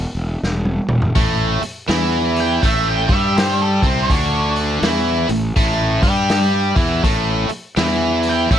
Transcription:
0.15 E1
0.43 E1, snare
0.65 high tom
0.89 E1, mid tom
1.02 floor tom
1.15 A1 A2 A3, kick, open hi-hat
1.62 muted fingered electric bass stroke, muted overdriven electric guitar stroke, open hi-hat
1.88 E2 E3 E4, snare, open hi-hat
2.36 G5, open hi-hat
2.62 A1 A2 A3 E5, kick, open hi-hat
2.88 G5
3.07 G2 G3 G4, kick, open hi-hat
3.13 E5
3.37 C5, snare, open hi-hat
3.62 A4
3.82 C2 C3 C4, kick, open hi-hat
3.87 C5
4.10 D2 D3 D4 C#5, kick, open hi-hat
4.56 open hi-hat
4.82 E2 E3 E4, snare, open hi-hat
5.29 A1 A2, open hi-hat
5.56 A1 A2 A3, kick, open hi-hat
6.02 G2 G3 G4, kick, open hi-hat
6.29 snare, open hi-hat
6.75 E2 E3 E4, kick, open hi-hat
7.03 A1 A2 A3, kick, open hi-hat
7.49 muted fingered electric bass stroke, muted overdriven electric guitar stroke, open hi-hat
7.77 E2 E3 E4, snare, open hi-hat
8.23 open hi-hat
8.29 G5
8.51 A1 A2 A3 E5, kick, open hi-hat

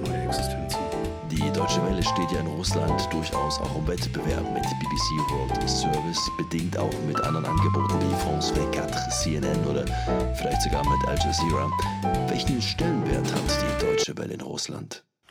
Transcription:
Already playing: D3 G3 C4
0.04 B1, hi-hat pedal, ride
0.09 F#4 F#5
0.25 D3 G3 C4 F#4 G4 D5 E5 G5
0.37 C2, ride
0.70 D2 A4 D5 A5, hi-hat pedal, ride
0.75 E5
0.92 E3 A3 D4 G4, muted upright bass stroke, ride
1.04 E2, ride
1.24 muted upright bass stroke
1.35 G2, hi-hat pedal, ride
1.41 A4 D5 E5 A5
1.57 B4 E5 G5 B5, ride
1.67 C3 F#3 B3 E4 A4, snare, ride
1.90 kick
2.00 A2, hi-hat pedal, ride
2.06 C5 G5 A5 C6
2.21 muted upright bass stroke, ride
2.33 F#2, ride
2.66 G2, hi-hat pedal, ride
2.70 A4 D5 E5 A5
2.88 D3 G3 C4 F#4 B4 E5 G5 B5, kick, ride
2.98 E2, ride
3.11 snare
3.22 snare
3.32 D2 C5 G5 A5 C6, hi-hat pedal, ride
3.63 C2, snare, ride
3.85 muted upright bass stroke, kick
3.96 B1, hi-hat pedal, ride
4.17 E3 A3 D4 G4, muted upright bass stroke
4.28 E2, ride
4.44 F#5
4.49 muted upright bass stroke
4.56 G5
4.61 C2, hi-hat pedal, ride
4.66 A5
4.84 B5, ride
4.94 A1, ride
5.00 C6
5.15 B5, muted upright bass stroke, snare
5.28 B1, hi-hat pedal, ride
5.32 A5
5.49 E3 A3 D4 G4 G5, ride
5.60 C2, ride
5.65 F#5
5.83 G5
5.93 D2 A5, hi-hat pedal, ride
6.15 C6, snare, ride
6.26 E2, ride
6.57 G2, hi-hat pedal, ride
6.78 D3 G3 C4 F#4, ride
6.90 A2, ride
7.15 E6
7.23 B2, hi-hat pedal, ride
7.28 D6
7.45 B5, ride
7.55 G2, ride
7.59 C6
7.80 B5
7.89 F#2 F#3 B3 E4 A4, hi-hat pedal, ride
7.94 A5
8.00 snare
8.10 G5, snare, ride
8.21 E2, ride
8.27 F#5
8.43 E3 A3 D4 G4
8.47 A4
8.53 D2, hi-hat pedal, ride
8.59 C5
8.76 E5, ride
8.88 B1, ride
8.92 F#5
9.11 D5
9.19 G1, hi-hat pedal, ride
9.42 F#3 B3 E4 A4, ride
9.54 A1, ride
9.85 A#1, hi-hat pedal, ride
9.90 F#5
10.07 F#3 B3 E4 A4 D#5
10.19 B1 E5, ride
10.40 F#5, muted upright bass stroke
10.51 A1 G5, hi-hat pedal, ride
10.72 A5, kick, ride
10.84 C2 B5, ride
11.07 E5
11.16 E2 G5, hi-hat pedal, ride
11.28 snare
11.37 B5, snare, ride
11.49 F#2, ride
11.53 C6
11.72 B5
11.81 G2, hi-hat pedal, ride
11.86 A5
12.02 F#3 B3 E4 A4 G5, ride
12.13 C3, ride
12.19 F#5
12.34 muted upright bass stroke
12.46 A2, hi-hat pedal, ride
12.56 G2
12.68 E2, ride
12.78 B2 F3 A#3 D#4 G#4, ride
13.01 E3 A3 D4 G4
13.11 C3, hi-hat pedal
13.24 snare
13.33 E3 A3 D4 G4, snare
13.46 C2 D4, kick, crash
13.67 snare
13.78 D2 A4, hi-hat pedal, ride
13.99 E3 A3 D4 G4, ride

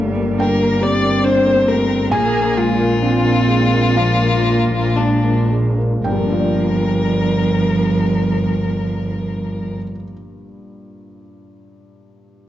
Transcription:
Already playing: G1 G2 G3 A3 A#3 D4 G4 F5
0.17 A#3
0.38 D3 A#3 A#4 G5
0.60 A#3
0.81 C4 G4 D5
1.03 A#3
1.23 D4 C5
1.45 A#3
1.67 A3 A#4
1.88 A#3
2.11 A#1 A#2 A#3 G#4 G#5
2.33 A#3
2.57 G#3 F4
2.80 A#3
3.01 C4 D4
3.24 A#3
3.48 G#3
3.72 A#3
3.96 F3 A#3 F5
4.22 A#3
4.47 F4
4.71 A#3
4.96 G#3 D4
5.24 A#3
5.50 G#3
5.78 A#3
6.04 G1 G2 F3 A#4 G5
6.12 G3
6.18 A#3
6.26 D4
6.32 F4
6.40 D5

